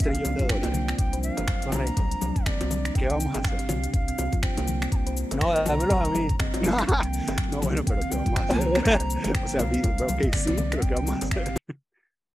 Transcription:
Already playing: F3 A#3 D4
0.00 C2 F5, kick, closed hi-hat, muted conga, shaker
0.15 C4, closed hi-hat, shaker
0.25 C2 C4, high bongo, low bongo, muted conga, shaker
0.39 F4, kick, closed hi-hat, high conga, shaker
0.49 C5 G5, finger snap, kick, closed hi-hat, shaker
0.63 C2 A#3, closed hi-hat, high bongo, low bongo, muted conga, shaker
0.74 high conga, low conga, shaker
0.88 C4, finger snap, muted conga, shaker
0.98 C2 G3 G5, kick, closed hi-hat, shaker
1.13 C5, closed hi-hat, muted conga, shaker
1.23 F5, shaker
1.37 G1, closed hi-hat, low bongo, shaker
1.48 C5, finger snap, kick, closed hi-hat, muted conga, high conga, shaker
1.62 closed hi-hat, shaker
1.72 C2 A#5, high bongo, muted conga, high conga, low conga, shaker
1.87 closed hi-hat, shaker
1.97 C2 G3, kick, closed hi-hat, low bongo, muted conga, high conga, shaker
2.11 closed hi-hat, shaker
2.21 C2 G3, low bongo, muted conga, high conga, shaker
2.36 kick, closed hi-hat, shaker
2.46 C4 D5, finger snap, kick, closed hi-hat, low bongo, low conga, shaker
2.61 C2 C4, closed hi-hat, high bongo, muted conga, shaker
2.70 G3, low bongo, high conga, low conga, shaker
2.85 finger snap, closed hi-hat, muted conga, shaker
2.95 C2 C3 G3 C4 G5, kick, closed hi-hat, shaker
3.10 closed hi-hat, muted conga
3.20 shaker
3.34 G1 C4, closed hi-hat, low bongo, shaker
3.44 F5 G5, finger snap, kick, closed hi-hat, muted conga, high conga, shaker
3.59 G4, closed hi-hat, shaker
3.69 C2, high bongo, muted conga, high conga, low conga, shaker
3.84 closed hi-hat, shaker
3.94 C2 F5, kick, closed hi-hat, muted conga, shaker
4.08 C4, closed hi-hat, shaker
4.18 C2 C4, high bongo, low bongo, muted conga, shaker
4.32 F4, kick, closed hi-hat, high conga, shaker
4.43 C5 G5, finger snap, kick, closed hi-hat, shaker
4.57 C2 A#3, closed hi-hat, high bongo, low bongo, muted conga, shaker
4.67 high conga, low conga, shaker
4.82 C4, finger snap, muted conga, shaker
4.92 C2 G3 A#5, kick, closed hi-hat, shaker
4.96 G5
5.07 C5, closed hi-hat, muted conga, shaker
5.17 shaker
5.31 G1, closed hi-hat, low bongo, shaker
5.41 C5, finger snap, kick, closed hi-hat, muted conga, high conga, shaker
5.56 closed hi-hat, shaker
5.65 C2 A#5, high bongo, muted conga, high conga, low conga, shaker
5.80 closed hi-hat, shaker
5.90 C2 G3, kick, closed hi-hat, low bongo, muted conga, high conga, shaker
6.05 closed hi-hat, shaker
6.14 G1 G3, low bongo, muted conga, high conga, shaker
6.29 kick, closed hi-hat, shaker
6.39 C4 D#5, finger snap, kick, closed hi-hat, low bongo, low conga, shaker
6.54 G1 C4, closed hi-hat, high bongo, muted conga, shaker
6.64 G3 F5, low bongo, high conga, low conga, shaker
6.78 finger snap, closed hi-hat, muted conga, shaker
6.89 C2 D3 F3 A#3 C4 G5, kick, closed hi-hat, shaker
7.03 closed hi-hat, muted conga
7.13 shaker
7.28 G1 C4, closed hi-hat, low bongo, shaker
7.38 finger snap, kick, closed hi-hat, muted conga, high conga, shaker
7.52 G4, closed hi-hat, shaker
7.62 C2, high bongo, muted conga, high conga, low conga, shaker
7.77 closed hi-hat, shaker
7.87 C2 F5 G5, kick, closed hi-hat, muted conga, shaker
8.02 C4, closed hi-hat, shaker
8.11 C2 C4 G5, high bongo, low bongo, muted conga, shaker
8.26 F4, kick, closed hi-hat, high conga, shaker
8.36 C5, finger snap, kick, closed hi-hat, shaker
8.50 C2 A#3, closed hi-hat, high bongo, low bongo, muted conga, shaker
8.60 A#5, high conga, low conga, shaker
8.75 C4, finger snap, muted conga, shaker
8.85 C2 G3, kick, closed hi-hat, shaker
9.00 C5, closed hi-hat, muted conga, shaker
9.10 shaker
9.24 G1, closed hi-hat, low bongo, shaker
9.34 C5 G5, finger snap, kick, closed hi-hat, muted conga, high conga, shaker
9.49 closed hi-hat, shaker
9.59 C2 F5, high bongo, muted conga, high conga, low conga, shaker
9.74 closed hi-hat, shaker
9.83 C2 G3, kick, closed hi-hat, low bongo, muted conga, high conga, shaker
9.98 closed hi-hat, shaker
10.08 C2 G3, low bongo, muted conga, high conga, shaker
10.23 kick, closed hi-hat, shaker
10.33 C4 D5, finger snap, kick, closed hi-hat, low bongo, low conga, shaker
10.47 C2 C4, closed hi-hat, high bongo, muted conga, shaker
10.57 G3, low bongo, high conga, low conga, shaker
10.72 finger snap, closed hi-hat, muted conga, shaker
10.82 C2 C3 G3 C4 G5, kick, closed hi-hat, shaker
10.96 closed hi-hat, muted conga
11.07 shaker
11.21 G1 C4, closed hi-hat, low bongo, shaker
11.31 F5, finger snap, kick, closed hi-hat, muted conga, high conga, shaker
11.46 G4, closed hi-hat, shaker

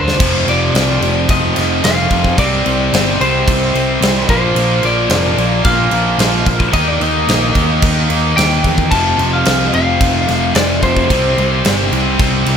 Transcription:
Already playing: D2 D3 A3 D4 C5
0.08 snare
0.19 F1 F2 C3 F3, kick, crash
0.46 F1 F2 C3 F3 D5, crash
0.73 C2 F2 C3 F3, snare, crash
1.01 F1 F2 C3 F3, crash
1.28 F1 F2 C3 F3 D#5, kick, crash
1.55 F1 F2 C3 F3, snare, crash
1.83 F1 F2 C3 F3 F5, snare, crash
2.10 F1 F2 C3 F3, kick, crash
2.24 kick
2.38 C2 C3 G3 C4 D5, kick, crash
2.66 C2 C3 G3 C4, crash
2.93 G1 C3 G3 C4, snare, crash
3.21 C2 C3 G3 C4 C5, crash
3.48 C2 C3 G3 C4, kick, crash
3.74 C2 C3 G3 C4, crash
4.01 C2 C3 G3 C4, snare, crash
4.29 A#1 A#2 F3 A#3 C5, kick, crash
4.55 A#1 A#2 F3 A#3, crash
4.83 A#1 A#2 F3 A#3 D5, crash
5.09 F1 A#2 F3 A#3, snare, crash
5.37 A#1 A#2 F3 A#3, crash
5.65 A#1 A#2 F3 A#3 F5, kick, crash
5.91 A#1 A#2 F3 A#3, crash
6.18 A#1 A#2 F3 A#3, snare, crash
6.46 A#1 A#2 F3 A#3, kick, crash
6.60 kick
6.73 D#2 D#3 A#3 D#4 D#5, kick, crash
6.87 D5
7.01 D#2 D#3 A#3 D#4 D#5, crash
7.27 A#1 D#3 A#3 D#4, snare, crash
7.55 D#2 D#3 A#3 D#4, kick, crash
7.82 D#2 D#3 A#3 D#4, kick, crash
8.09 D#2 D#3 A#3 D#4, crash
8.37 D#2 D#3 A#3 D#4 G5, snare, crash
8.64 E2 D#3 A#3 D#4, kick, crash
8.78 kick
8.91 F1 F2 C3 F3 A5, kick, crash
9.18 F1 F2 C3 F3, crash
9.33 F5
9.45 C2 F2 C3 F3, snare, crash
9.73 F1 F2 C3 F3 F5, crash
10.01 F1 F2 C3 F3, kick, crash
10.28 F1 F2 C3 F3, snare, crash
10.55 F1 F2 C3 F3 D5, snare, crash
10.83 F1 F2 C3 F3 C5, kick, crash
10.97 kick
11.10 C2 C3 G3 C4, kick, crash
11.38 C2 C3 G3 C4, crash
11.65 G1 C3 G3 C4, snare, crash
11.92 C2 C3 G3 C4, crash
12.19 C2 C3 G3 C4, kick, crash
12.46 C2 C3 G3 C4, crash

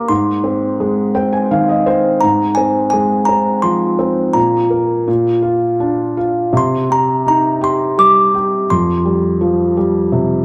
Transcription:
Already playing: A#3 G4 A#4
0.09 G#2 C6
0.44 C4
0.80 G#3
1.15 C4 G5
1.33 G#5
1.51 D#3 F5
1.69 D#5
1.86 C4 C5
2.21 G#2 A#5
2.55 C4 G#5
2.90 G#3 G#5
3.25 C4 A#5
3.62 F3 C6
3.99 C4
4.33 A#2 A#5
4.70 A#4
5.08 A#2
5.42 F4
5.80 D4
6.17 F4
6.53 C3
6.57 C6
6.90 G4 A#5
7.27 D#4 A#5
7.61 G4 C6
7.98 G3 D6
8.34 G4
8.70 F2 C6
9.05 G3
9.41 F3
9.77 G3
10.12 C3

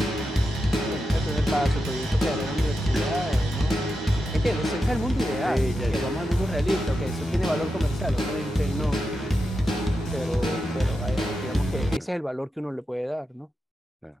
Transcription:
0.00 C#2
0.17 C#2, crash
0.36 C#2, kick, crash
0.54 C#2, crash
0.64 kick
0.73 C#2, snare, crash
0.92 crash
1.10 C#2, kick, crash
1.29 crash
1.38 kick
1.47 C#2, snare, crash
1.66 G#1, kick, crash
1.85 G#1, crash
2.03 G#1, crash
2.12 kick
2.21 G#1, snare, crash
2.40 G#1, crash
2.58 G#1, kick, crash
2.77 G#1, crash
2.86 kick
2.96 G#1, snare, crash
3.15 G#1, crash
3.33 G#1, kick, crash
3.52 G#1, crash
3.61 kick
3.70 G#1, snare, crash
3.89 crash
4.07 G#1, kick, crash
4.26 crash
4.35 kick
4.44 G#1, snare
4.64 C2, snare
4.82 C#2, kick, open hi-hat
5.01 C#2
5.10 kick
5.19 G#2, snare, open hi-hat
5.38 G#2
5.57 F#2, kick, open hi-hat
5.76 C#2
5.85 kick
5.94 C#2, snare, open hi-hat
6.13 C#2
6.31 B1, kick, open hi-hat
6.59 kick
6.68 B1, snare, open hi-hat
6.87 A1, kick
7.06 E2, open hi-hat
7.34 kick
7.43 A1, snare, open hi-hat
7.62 E2
7.81 C#2, kick, open hi-hat
7.99 C#2
8.09 kick
8.18 G#2, snare, open hi-hat
8.37 G#2
8.55 F#2, kick, open hi-hat
8.74 C#2
8.84 kick
8.93 C#2, snare, open hi-hat
9.13 C#2
9.30 B1, kick, open hi-hat
9.59 kick
9.67 B1, snare, open hi-hat
9.87 A1, kick
10.05 E2, open hi-hat
10.34 kick
10.43 A1, snare, open hi-hat
10.63 E2
10.80 C#2, kick, open hi-hat
10.99 C#2
11.08 kick
11.17 G#2, snare, open hi-hat
11.36 G#2
11.55 F#2, kick, open hi-hat
11.73 C#2
11.83 kick
11.91 C#2, snare, open hi-hat

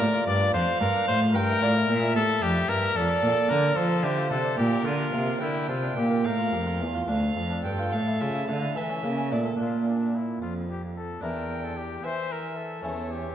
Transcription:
Already playing: A#4 D5
0.00 A2 G4
0.14 F4
0.27 G2 D5
0.41 F4
0.54 F2 D4 C5 F5
0.80 G2 A#4
0.94 D4
1.08 A2 C5
1.21 F4
1.34 G2 A#4 G5
1.49 E4
1.61 A2 F4 D5
1.76 E4
1.88 A#2 E5
2.03 E4
2.15 A2 G4 A4
2.29 E4
2.42 F2 D4 G4
2.55 E4
2.68 G2 A#4
2.82 G4
2.96 F2 A4 D5
3.09 A4
3.22 A#2 A#4
3.35 A4
3.49 D3 D4 A#4
3.61 A4
3.75 F3 A4 C5 D5
3.89 F4
4.03 D3 E4 G4
4.17 F4
4.30 C3 D4 A4
4.44 D5
4.57 A#2 G4 A#4
4.71 G4
4.85 D3 F4 A4
4.99 G4
5.13 C3 A#3
5.27 G4
5.40 D3 E4 A#4 G5
5.55 D4
5.68 C3 C4 F4
5.83 D4
5.96 A#2 A#3 G4
6.11 A#4
6.24 A2 A#4 F5
6.39 F4
6.53 F2 G4
6.67 F4
6.80 E2
6.94 F4
7.08 D2 D4 A4 F5
7.36 F2
7.51 D4
7.65 G2 G5
7.79 F4
7.93 A2 F5
8.07 E4
8.20 C#3 F4 E5
8.35 E4
8.49 D3 A3 F5
8.62 E4
8.76 E3 A4 E5
8.89 C#4
9.03 C#3 A#3
9.18 C#4
9.31 A#2 A3 D5
9.45 A4
9.57 A#2 D4 F4
9.89 D4
10.16 E4
10.42 F2 F4
10.70 G4
10.97 A4
11.21 E2 D4 E4 A#4 G5
11.64 A4
11.77 G4
12.04 E3 C5 E5
12.32 A#4
12.57 A4
12.83 E2 C#4 E4 C#5
13.11 G4

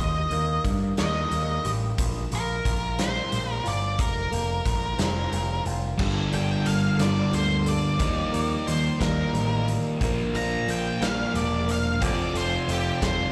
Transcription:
Already playing: D#2
0.00 D#3 D#5
0.31 D#2 A#3, closed hi-hat
0.64 G2 G4, kick, closed hi-hat
0.97 D#2 D#4 D#5, snare, closed hi-hat
1.31 D#2 A#3, closed hi-hat
1.65 A1 G4, closed hi-hat
1.98 A#1 A#2, kick, closed hi-hat
2.32 A#1 A#3 A#4, closed hi-hat
2.65 A#1 F4, kick, closed hi-hat
2.98 C4 C5, snare, closed hi-hat
3.31 A#1 A#3, closed hi-hat
3.51 A#4
3.64 G1 F4 D5, closed hi-hat
3.98 F1 F2 A#4, kick, closed hi-hat
4.31 F1 A#3, closed hi-hat
4.65 A#1 F4, kick, closed hi-hat
4.98 F1 C4, snare, closed hi-hat
5.31 F1 A#3, closed hi-hat
5.65 F1 F4, closed hi-hat
5.97 G1 G2 D3 G3 A#3 D4 A4, kick, crash
6.31 G1 G3 A#3 D4 A4 G5, closed hi-hat
6.63 G1 G3 A#3 D4 F5, closed hi-hat
6.67 A4
6.98 G1 G3 A#3 D4 A4 D5, snare, closed hi-hat
7.31 D2 G3 A#3 D4 A4 C5, closed hi-hat
7.65 G3 A#3 D4 A4 D5, closed hi-hat
7.98 D#2 D#3 F3 G3 A#3 D#4 A#4, kick, closed hi-hat
8.32 D#2 G3 D#4 A#4, closed hi-hat
8.66 D#2 F3 G3 D#4 A#4 C5, closed hi-hat
8.99 D#2 G3 D#4 A#4, kick, snare, closed hi-hat
9.32 A1 F3 G3 D#4 A#4, closed hi-hat
9.67 G3 D#4 A#4, closed hi-hat
10.00 A#1 A#2 D3 F3 A#3 D4 A#4, kick, closed hi-hat
10.33 A#1 F3 A#3 D4 A#4 A#5, closed hi-hat
10.67 A#1 F3 A#3 D4 A#4 G5, closed hi-hat
11.01 A#1 F3 A#3 D4 A#4 F5, snare, closed hi-hat
11.33 E1 F3 A#3 D4 A#4 D5, closed hi-hat
11.66 F3 A#3 D4 A#4, closed hi-hat
11.72 F5
12.00 F1 F2 C3 F3 C4 F4 A4, kick, closed hi-hat
12.04 F3 D5
12.34 F1 C4 F4 A4 C5, closed hi-hat
12.67 F1 F3 C4 F4 A4, closed hi-hat
12.71 G4
13.01 F1 C4 F4 A4 C5, kick, snare, closed hi-hat

